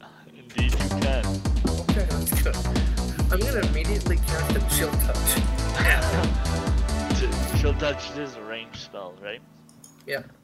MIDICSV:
0, 0, Header, 1, 4, 480
1, 0, Start_track
1, 0, Key_signature, 1, "minor"
1, 0, Tempo, 434783
1, 644, Time_signature, 4, 2, 24, 8
1, 11101, End_track
2, 0, Start_track
2, 0, Title_t, "Supersaw synth"
2, 0, Program_c, 0, 81
2, 4481, Note_on_c, 0, 76, 86
2, 4482, Note_on_c, 0, 62, 74
2, 4482, Note_on_c, 0, 66, 70
2, 4482, Note_on_c, 0, 69, 70
2, 5430, Note_off_c, 0, 76, 0
2, 5433, Note_off_c, 0, 62, 0
2, 5433, Note_off_c, 0, 66, 0
2, 5433, Note_off_c, 0, 69, 0
2, 5443, Note_on_c, 0, 71, 70
2, 5444, Note_on_c, 0, 60, 72
2, 5444, Note_on_c, 0, 69, 68
2, 5444, Note_on_c, 0, 76, 90
2, 6394, Note_off_c, 0, 60, 0
2, 6394, Note_off_c, 0, 69, 0
2, 6404, Note_on_c, 0, 62, 77
2, 6404, Note_on_c, 0, 67, 69
2, 7344, Note_off_c, 0, 71, 0
2, 7354, Note_off_c, 0, 67, 0
2, 7364, Note_on_c, 0, 66, 68
2, 7365, Note_on_c, 0, 69, 68
2, 8295, Note_off_c, 0, 76, 0
2, 8304, Note_off_c, 0, 62, 0
2, 8314, Note_off_c, 0, 66, 0
2, 8315, Note_off_c, 0, 69, 0
2, 8323, Note_on_c, 0, 76, 79
2, 8324, Note_on_c, 0, 62, 76
2, 8324, Note_on_c, 0, 67, 65
2, 8324, Note_on_c, 0, 71, 69
2, 8546, Note_off_c, 0, 76, 0
2, 8547, Note_off_c, 0, 62, 0
2, 8547, Note_off_c, 0, 67, 0
2, 8547, Note_off_c, 0, 71, 0
2, 11101, End_track
3, 0, Start_track
3, 0, Title_t, "Analog synth bass"
3, 0, Program_c, 1, 38
3, 883, Note_on_c, 1, 43, 98
3, 956, Note_off_c, 1, 43, 0
3, 1004, Note_on_c, 1, 43, 93
3, 1149, Note_off_c, 1, 43, 0
3, 1363, Note_on_c, 1, 43, 104
3, 1509, Note_off_c, 1, 43, 0
3, 1844, Note_on_c, 1, 40, 85
3, 1989, Note_off_c, 1, 40, 0
3, 2324, Note_on_c, 1, 40, 106
3, 2469, Note_off_c, 1, 40, 0
3, 2803, Note_on_c, 1, 35, 105
3, 2876, Note_off_c, 1, 35, 0
3, 2924, Note_on_c, 1, 35, 98
3, 3069, Note_off_c, 1, 35, 0
3, 3284, Note_on_c, 1, 35, 101
3, 3429, Note_off_c, 1, 35, 0
3, 3764, Note_on_c, 1, 33, 86
3, 3909, Note_off_c, 1, 33, 0
3, 4244, Note_on_c, 1, 33, 110
3, 4389, Note_off_c, 1, 33, 0
3, 4724, Note_on_c, 1, 38, 99
3, 4796, Note_off_c, 1, 38, 0
3, 4845, Note_on_c, 1, 38, 95
3, 4989, Note_off_c, 1, 38, 0
3, 5203, Note_on_c, 1, 38, 107
3, 5348, Note_off_c, 1, 38, 0
3, 5683, Note_on_c, 1, 33, 81
3, 5828, Note_off_c, 1, 33, 0
3, 6163, Note_on_c, 1, 33, 109
3, 6308, Note_off_c, 1, 33, 0
3, 6643, Note_on_c, 1, 40, 98
3, 6716, Note_off_c, 1, 40, 0
3, 6763, Note_on_c, 1, 40, 99
3, 6908, Note_off_c, 1, 40, 0
3, 7123, Note_on_c, 1, 40, 106
3, 7268, Note_off_c, 1, 40, 0
3, 7603, Note_on_c, 1, 38, 84
3, 7748, Note_off_c, 1, 38, 0
3, 8084, Note_on_c, 1, 36, 99
3, 8229, Note_off_c, 1, 36, 0
3, 8323, Note_on_c, 1, 40, 104
3, 8547, Note_off_c, 1, 40, 0
3, 11101, End_track
4, 0, Start_track
4, 0, Title_t, "Drums"
4, 643, Note_on_c, 9, 36, 118
4, 643, Note_on_c, 9, 42, 79
4, 643, Note_on_c, 9, 54, 39
4, 753, Note_off_c, 9, 42, 0
4, 753, Note_off_c, 9, 54, 0
4, 754, Note_off_c, 9, 36, 0
4, 763, Note_on_c, 9, 42, 53
4, 763, Note_on_c, 9, 54, 21
4, 873, Note_off_c, 9, 42, 0
4, 873, Note_off_c, 9, 54, 0
4, 883, Note_on_c, 9, 46, 104
4, 883, Note_on_c, 9, 54, 68
4, 993, Note_off_c, 9, 46, 0
4, 993, Note_off_c, 9, 54, 0
4, 1003, Note_on_c, 9, 42, 54
4, 1003, Note_on_c, 9, 54, 32
4, 1113, Note_off_c, 9, 42, 0
4, 1113, Note_off_c, 9, 54, 0
4, 1123, Note_on_c, 9, 36, 125
4, 1123, Note_on_c, 9, 38, 127
4, 1123, Note_on_c, 9, 42, 83
4, 1123, Note_on_c, 9, 54, 41
4, 1233, Note_off_c, 9, 38, 0
4, 1233, Note_off_c, 9, 42, 0
4, 1233, Note_off_c, 9, 54, 0
4, 1234, Note_off_c, 9, 36, 0
4, 1244, Note_on_c, 9, 42, 56
4, 1244, Note_on_c, 9, 54, 20
4, 1354, Note_off_c, 9, 42, 0
4, 1354, Note_off_c, 9, 54, 0
4, 1363, Note_on_c, 9, 46, 92
4, 1363, Note_on_c, 9, 54, 71
4, 1474, Note_off_c, 9, 46, 0
4, 1474, Note_off_c, 9, 54, 0
4, 1483, Note_on_c, 9, 42, 53
4, 1483, Note_on_c, 9, 54, 31
4, 1593, Note_off_c, 9, 42, 0
4, 1593, Note_off_c, 9, 54, 0
4, 1603, Note_on_c, 9, 36, 114
4, 1603, Note_on_c, 9, 42, 88
4, 1603, Note_on_c, 9, 54, 42
4, 1713, Note_off_c, 9, 42, 0
4, 1713, Note_off_c, 9, 54, 0
4, 1714, Note_off_c, 9, 36, 0
4, 1724, Note_on_c, 9, 38, 37
4, 1724, Note_on_c, 9, 42, 51
4, 1724, Note_on_c, 9, 54, 20
4, 1834, Note_off_c, 9, 38, 0
4, 1834, Note_off_c, 9, 42, 0
4, 1834, Note_off_c, 9, 54, 0
4, 1843, Note_on_c, 9, 46, 102
4, 1843, Note_on_c, 9, 54, 66
4, 1954, Note_off_c, 9, 46, 0
4, 1954, Note_off_c, 9, 54, 0
4, 1964, Note_on_c, 9, 42, 55
4, 1964, Note_on_c, 9, 54, 32
4, 2074, Note_off_c, 9, 42, 0
4, 2074, Note_off_c, 9, 54, 0
4, 2083, Note_on_c, 9, 36, 119
4, 2083, Note_on_c, 9, 38, 123
4, 2083, Note_on_c, 9, 42, 82
4, 2083, Note_on_c, 9, 54, 42
4, 2194, Note_off_c, 9, 36, 0
4, 2194, Note_off_c, 9, 38, 0
4, 2194, Note_off_c, 9, 42, 0
4, 2194, Note_off_c, 9, 54, 0
4, 2204, Note_on_c, 9, 42, 57
4, 2204, Note_on_c, 9, 54, 21
4, 2314, Note_off_c, 9, 42, 0
4, 2314, Note_off_c, 9, 54, 0
4, 2323, Note_on_c, 9, 46, 88
4, 2323, Note_on_c, 9, 54, 69
4, 2434, Note_off_c, 9, 46, 0
4, 2434, Note_off_c, 9, 54, 0
4, 2443, Note_on_c, 9, 42, 52
4, 2443, Note_on_c, 9, 54, 30
4, 2503, Note_off_c, 9, 42, 0
4, 2503, Note_on_c, 9, 42, 69
4, 2554, Note_off_c, 9, 54, 0
4, 2563, Note_on_c, 9, 36, 120
4, 2564, Note_off_c, 9, 42, 0
4, 2564, Note_on_c, 9, 42, 78
4, 2564, Note_on_c, 9, 54, 41
4, 2674, Note_off_c, 9, 36, 0
4, 2674, Note_off_c, 9, 42, 0
4, 2674, Note_off_c, 9, 54, 0
4, 2683, Note_on_c, 9, 42, 53
4, 2683, Note_on_c, 9, 54, 21
4, 2793, Note_off_c, 9, 42, 0
4, 2793, Note_off_c, 9, 54, 0
4, 2803, Note_on_c, 9, 46, 109
4, 2803, Note_on_c, 9, 54, 72
4, 2913, Note_off_c, 9, 46, 0
4, 2913, Note_off_c, 9, 54, 0
4, 2923, Note_on_c, 9, 42, 53
4, 2923, Note_on_c, 9, 54, 30
4, 3034, Note_off_c, 9, 42, 0
4, 3034, Note_off_c, 9, 54, 0
4, 3042, Note_on_c, 9, 38, 122
4, 3042, Note_on_c, 9, 42, 80
4, 3042, Note_on_c, 9, 54, 41
4, 3043, Note_on_c, 9, 36, 127
4, 3153, Note_off_c, 9, 38, 0
4, 3153, Note_off_c, 9, 42, 0
4, 3153, Note_off_c, 9, 54, 0
4, 3154, Note_off_c, 9, 36, 0
4, 3163, Note_on_c, 9, 42, 53
4, 3163, Note_on_c, 9, 54, 19
4, 3273, Note_off_c, 9, 42, 0
4, 3273, Note_off_c, 9, 54, 0
4, 3282, Note_on_c, 9, 46, 100
4, 3282, Note_on_c, 9, 54, 74
4, 3392, Note_off_c, 9, 46, 0
4, 3392, Note_off_c, 9, 54, 0
4, 3402, Note_on_c, 9, 42, 55
4, 3402, Note_on_c, 9, 54, 31
4, 3512, Note_off_c, 9, 42, 0
4, 3512, Note_off_c, 9, 54, 0
4, 3523, Note_on_c, 9, 42, 89
4, 3523, Note_on_c, 9, 54, 42
4, 3524, Note_on_c, 9, 36, 121
4, 3633, Note_off_c, 9, 42, 0
4, 3633, Note_off_c, 9, 54, 0
4, 3634, Note_off_c, 9, 36, 0
4, 3643, Note_on_c, 9, 42, 50
4, 3643, Note_on_c, 9, 54, 20
4, 3754, Note_off_c, 9, 42, 0
4, 3754, Note_off_c, 9, 54, 0
4, 3764, Note_on_c, 9, 46, 113
4, 3764, Note_on_c, 9, 54, 69
4, 3874, Note_off_c, 9, 46, 0
4, 3874, Note_off_c, 9, 54, 0
4, 3883, Note_on_c, 9, 42, 54
4, 3883, Note_on_c, 9, 54, 32
4, 3994, Note_off_c, 9, 42, 0
4, 3994, Note_off_c, 9, 54, 0
4, 4004, Note_on_c, 9, 36, 122
4, 4004, Note_on_c, 9, 38, 125
4, 4004, Note_on_c, 9, 42, 84
4, 4004, Note_on_c, 9, 54, 42
4, 4114, Note_off_c, 9, 36, 0
4, 4114, Note_off_c, 9, 38, 0
4, 4114, Note_off_c, 9, 42, 0
4, 4114, Note_off_c, 9, 54, 0
4, 4124, Note_on_c, 9, 42, 56
4, 4124, Note_on_c, 9, 54, 21
4, 4235, Note_off_c, 9, 42, 0
4, 4235, Note_off_c, 9, 54, 0
4, 4244, Note_on_c, 9, 46, 92
4, 4244, Note_on_c, 9, 54, 68
4, 4355, Note_off_c, 9, 46, 0
4, 4355, Note_off_c, 9, 54, 0
4, 4364, Note_on_c, 9, 42, 51
4, 4364, Note_on_c, 9, 54, 30
4, 4423, Note_off_c, 9, 42, 0
4, 4423, Note_on_c, 9, 42, 69
4, 4474, Note_off_c, 9, 54, 0
4, 4483, Note_off_c, 9, 42, 0
4, 4483, Note_on_c, 9, 42, 76
4, 4483, Note_on_c, 9, 54, 42
4, 4484, Note_on_c, 9, 36, 126
4, 4593, Note_off_c, 9, 42, 0
4, 4593, Note_off_c, 9, 54, 0
4, 4594, Note_off_c, 9, 36, 0
4, 4603, Note_on_c, 9, 42, 49
4, 4603, Note_on_c, 9, 54, 20
4, 4714, Note_off_c, 9, 42, 0
4, 4714, Note_off_c, 9, 54, 0
4, 4723, Note_on_c, 9, 46, 108
4, 4723, Note_on_c, 9, 54, 72
4, 4833, Note_off_c, 9, 46, 0
4, 4833, Note_off_c, 9, 54, 0
4, 4843, Note_on_c, 9, 42, 55
4, 4843, Note_on_c, 9, 54, 32
4, 4954, Note_off_c, 9, 42, 0
4, 4954, Note_off_c, 9, 54, 0
4, 4963, Note_on_c, 9, 36, 127
4, 4964, Note_on_c, 9, 38, 123
4, 4964, Note_on_c, 9, 42, 76
4, 4964, Note_on_c, 9, 54, 41
4, 5074, Note_off_c, 9, 36, 0
4, 5074, Note_off_c, 9, 38, 0
4, 5074, Note_off_c, 9, 42, 0
4, 5074, Note_off_c, 9, 54, 0
4, 5084, Note_on_c, 9, 42, 49
4, 5084, Note_on_c, 9, 54, 20
4, 5194, Note_off_c, 9, 42, 0
4, 5194, Note_off_c, 9, 54, 0
4, 5203, Note_on_c, 9, 46, 98
4, 5203, Note_on_c, 9, 54, 75
4, 5313, Note_off_c, 9, 46, 0
4, 5313, Note_off_c, 9, 54, 0
4, 5323, Note_on_c, 9, 42, 55
4, 5323, Note_on_c, 9, 54, 34
4, 5434, Note_off_c, 9, 42, 0
4, 5434, Note_off_c, 9, 54, 0
4, 5444, Note_on_c, 9, 36, 122
4, 5444, Note_on_c, 9, 42, 80
4, 5444, Note_on_c, 9, 54, 42
4, 5554, Note_off_c, 9, 36, 0
4, 5554, Note_off_c, 9, 42, 0
4, 5554, Note_off_c, 9, 54, 0
4, 5563, Note_on_c, 9, 38, 35
4, 5563, Note_on_c, 9, 42, 48
4, 5563, Note_on_c, 9, 54, 19
4, 5674, Note_off_c, 9, 38, 0
4, 5674, Note_off_c, 9, 42, 0
4, 5674, Note_off_c, 9, 54, 0
4, 5683, Note_on_c, 9, 46, 113
4, 5683, Note_on_c, 9, 54, 72
4, 5793, Note_off_c, 9, 46, 0
4, 5793, Note_off_c, 9, 54, 0
4, 5803, Note_on_c, 9, 42, 54
4, 5803, Note_on_c, 9, 54, 32
4, 5914, Note_off_c, 9, 42, 0
4, 5914, Note_off_c, 9, 54, 0
4, 5923, Note_on_c, 9, 36, 118
4, 5923, Note_on_c, 9, 38, 127
4, 5923, Note_on_c, 9, 42, 80
4, 5923, Note_on_c, 9, 54, 43
4, 6033, Note_off_c, 9, 38, 0
4, 6033, Note_off_c, 9, 42, 0
4, 6033, Note_off_c, 9, 54, 0
4, 6034, Note_off_c, 9, 36, 0
4, 6043, Note_on_c, 9, 42, 54
4, 6043, Note_on_c, 9, 54, 21
4, 6154, Note_off_c, 9, 42, 0
4, 6154, Note_off_c, 9, 54, 0
4, 6163, Note_on_c, 9, 46, 92
4, 6163, Note_on_c, 9, 54, 73
4, 6274, Note_off_c, 9, 46, 0
4, 6274, Note_off_c, 9, 54, 0
4, 6284, Note_on_c, 9, 42, 48
4, 6284, Note_on_c, 9, 54, 31
4, 6344, Note_off_c, 9, 42, 0
4, 6344, Note_on_c, 9, 42, 64
4, 6394, Note_off_c, 9, 54, 0
4, 6403, Note_on_c, 9, 36, 127
4, 6404, Note_off_c, 9, 42, 0
4, 6404, Note_on_c, 9, 42, 75
4, 6404, Note_on_c, 9, 54, 42
4, 6513, Note_off_c, 9, 36, 0
4, 6514, Note_off_c, 9, 42, 0
4, 6514, Note_off_c, 9, 54, 0
4, 6523, Note_on_c, 9, 42, 51
4, 6523, Note_on_c, 9, 54, 21
4, 6633, Note_off_c, 9, 42, 0
4, 6633, Note_off_c, 9, 54, 0
4, 6644, Note_on_c, 9, 46, 111
4, 6644, Note_on_c, 9, 54, 74
4, 6754, Note_off_c, 9, 46, 0
4, 6754, Note_off_c, 9, 54, 0
4, 6764, Note_on_c, 9, 42, 51
4, 6764, Note_on_c, 9, 54, 33
4, 6874, Note_off_c, 9, 42, 0
4, 6874, Note_off_c, 9, 54, 0
4, 6883, Note_on_c, 9, 36, 125
4, 6883, Note_on_c, 9, 38, 118
4, 6883, Note_on_c, 9, 42, 76
4, 6883, Note_on_c, 9, 54, 44
4, 6994, Note_off_c, 9, 36, 0
4, 6994, Note_off_c, 9, 38, 0
4, 6994, Note_off_c, 9, 42, 0
4, 6994, Note_off_c, 9, 54, 0
4, 7004, Note_on_c, 9, 42, 50
4, 7004, Note_on_c, 9, 54, 21
4, 7114, Note_off_c, 9, 42, 0
4, 7114, Note_off_c, 9, 54, 0
4, 7123, Note_on_c, 9, 46, 97
4, 7123, Note_on_c, 9, 54, 73
4, 7233, Note_off_c, 9, 46, 0
4, 7233, Note_off_c, 9, 54, 0
4, 7243, Note_on_c, 9, 42, 54
4, 7243, Note_on_c, 9, 54, 35
4, 7353, Note_off_c, 9, 42, 0
4, 7353, Note_off_c, 9, 54, 0
4, 7362, Note_on_c, 9, 42, 82
4, 7362, Note_on_c, 9, 54, 46
4, 7363, Note_on_c, 9, 36, 126
4, 7473, Note_off_c, 9, 36, 0
4, 7473, Note_off_c, 9, 42, 0
4, 7473, Note_off_c, 9, 54, 0
4, 7483, Note_on_c, 9, 38, 35
4, 7483, Note_on_c, 9, 42, 49
4, 7483, Note_on_c, 9, 54, 20
4, 7593, Note_off_c, 9, 38, 0
4, 7593, Note_off_c, 9, 42, 0
4, 7593, Note_off_c, 9, 54, 0
4, 7602, Note_on_c, 9, 46, 110
4, 7602, Note_on_c, 9, 54, 77
4, 7712, Note_off_c, 9, 46, 0
4, 7712, Note_off_c, 9, 54, 0
4, 7722, Note_on_c, 9, 42, 52
4, 7722, Note_on_c, 9, 54, 34
4, 7832, Note_off_c, 9, 42, 0
4, 7832, Note_off_c, 9, 54, 0
4, 7842, Note_on_c, 9, 38, 123
4, 7842, Note_on_c, 9, 42, 78
4, 7842, Note_on_c, 9, 54, 44
4, 7843, Note_on_c, 9, 36, 124
4, 7952, Note_off_c, 9, 38, 0
4, 7952, Note_off_c, 9, 42, 0
4, 7952, Note_off_c, 9, 54, 0
4, 7954, Note_off_c, 9, 36, 0
4, 7962, Note_on_c, 9, 42, 54
4, 7962, Note_on_c, 9, 54, 22
4, 8073, Note_off_c, 9, 42, 0
4, 8073, Note_off_c, 9, 54, 0
4, 8083, Note_on_c, 9, 46, 93
4, 8083, Note_on_c, 9, 54, 76
4, 8193, Note_off_c, 9, 46, 0
4, 8193, Note_off_c, 9, 54, 0
4, 8202, Note_on_c, 9, 42, 46
4, 8202, Note_on_c, 9, 54, 33
4, 8262, Note_off_c, 9, 42, 0
4, 8262, Note_on_c, 9, 42, 63
4, 8312, Note_off_c, 9, 54, 0
4, 8322, Note_on_c, 9, 43, 105
4, 8323, Note_on_c, 9, 36, 106
4, 8373, Note_off_c, 9, 42, 0
4, 8433, Note_off_c, 9, 43, 0
4, 8434, Note_off_c, 9, 36, 0
4, 11101, End_track
0, 0, End_of_file